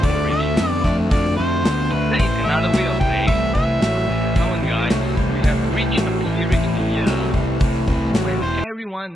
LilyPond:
<<
  \new Staff \with { instrumentName = "Harmonica" } { \time 4/4 \key a \minor \tempo 4 = 111 d''8 e''4 d''8 d''8 c''4 b'8 | c''8 e''4 g''8 e''8 e''4.~ | e''8 r2. r8 | r2. r8 c''8 | }
  \new Staff \with { instrumentName = "Tonewheel organ" } { \time 4/4 \key a \minor <c' f' d''>1 | <a g' c''>1~ | <a g' c''>1 | <a c' g'>1 | }
  \new Staff \with { instrumentName = "Overdriven electric guitar" } { \clef bass \time 4/4 \key a \minor <d a>8 <d a>8 <d b>8 <d a>8 <d a>8 <d a>8 <d b>8 <d a>8 | <a, e>8 <a, e>8 <a, fis>8 <a, e>8 <a, e>8 <a, e>8 <a, fis>8 <a, e>8 | <a, e>8 <a, e>8 <a, fis>8 <a, e>8 <a, e>8 <a, e>8 <a, fis>8 <a, e>8 | <a, e>8 <a, e>8 <a, fis>8 <a, e>8 <a, e>8 <a, e>8 <a, fis>8 <a, e>8 | }
  \new Staff \with { instrumentName = "Picked electric bass" } { \clef bass \time 4/4 \key a \minor d,8 d,8 f,8 f,8 f,8 f,8 d,8 d,8 | a,,8 a,,8 c,8 c,8 c,8 c,8 a,,8 a,,8 | a,,8 a,,8 c,8 c,8 c,8 c,8 a,,8 a,,8 | a,,8 a,,8 c,8 c,8 c,8 c,8 a,,8 e,,8 | }
  \new DrumStaff \with { instrumentName = "Drums" } \drummode { \time 4/4 <hho bd>4 <hho sn>8 <bd sn>8 <hho bd>16 sn8. <hho sn>4 | <hho bd>4 <hho sn>8 bd8 <hho bd>8 bd8 <hho sn>4 | <hho bd>4 <hho sn>8 bd8 <hho bd>4 <hho sn>4 | <hho bd>4 <hho sn>8 bd8 <hho bd>16 sn16 bd8 <hho sn>4 | }
>>